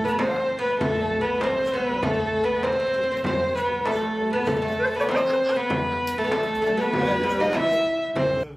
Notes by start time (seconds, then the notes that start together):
0.04 B3 B4
0.19 C4 C5, darbuka tek, frame drum
0.50 darbuka ka
0.59 B3 B4
0.79 A3 A4, darbuka dum, frame drum
1.10 darbuka ka
1.21 B3 B4
1.41 C4 C5, darbuka tek, frame drum
1.57 darbuka ka
1.67 C4
1.71 B3 B4, darbuka ka
1.88 darbuka ka
2.03 A3 A4, darbuka dum, frame drum
2.18 darbuka ka
2.33 darbuka ka
2.44 B3 B4
2.63 C4 C5, darbuka tek, frame drum
2.72 C4
2.80 C4
2.87 C4
2.94 C4, darbuka ka
3.03 C4
3.09 C4, darbuka ka
3.24 C4 C5, darbuka dum, frame drum
3.55 B3 B4
3.85 A3 A4, darbuka tek, frame drum
4.01 darbuka ka
4.16 darbuka ka
4.31 B3 B4, darbuka ka
4.47 A3 A4, darbuka dum, frame drum
4.56 G3
4.62 A3
4.78 darbuka ka
4.95 B3 B4
5.08 C4 C5, darbuka tek, frame drum
5.39 darbuka ka
5.49 C4
5.56 B3 B4
5.70 darbuka dum, frame drum
6.18 A3 A4
6.24 B3
6.31 A3, darbuka tek, frame drum
6.48 darbuka ka
6.62 A3, darbuka ka
6.77 B3 B4, darbuka ka
6.93 darbuka dum, frame drum
7.23 C4, darbuka ka
7.40 D#4 D#5
7.53 E4 E5, darbuka tek, frame drum
7.85 darbuka ka
8.15 C4 C5, darbuka dum, frame drum